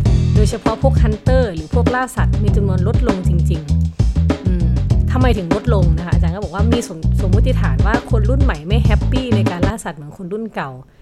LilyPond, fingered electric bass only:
\new Staff \with { instrumentName = "Fingered electric bass" } { \clef bass \time 4/4 \key e \mixolydian \tempo 4 = 99 e,,8. r8 d,8 r16 e,16 r8 e,16 r8 b,,16 fis,,16 | e,,8. r8 d,8 r16 e,16 r8 e,16 r8 b,,16 fis,,16 | e,,8. r8 d,8 r16 e,16 r8 e,16 r8 b,,16 gis,,16 | a,,8. r8 b,,8 r8 cis,16 cis,16 a,,16 r16 a,16 r16 fis,,16 | }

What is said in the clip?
โดยเฉพาะพวก hunter หรือพวกล่าสัตว์มีจำนวนลดลงจริง ๆ อืม ทำไมถึงลดลงนะคะอาจารย์ก็บอกว่ามีสมสมมติฐานว่าคนรุ่นใหม่ไม่ happy ในการล่าสัตว์เหมือนคนรุ่นเก่า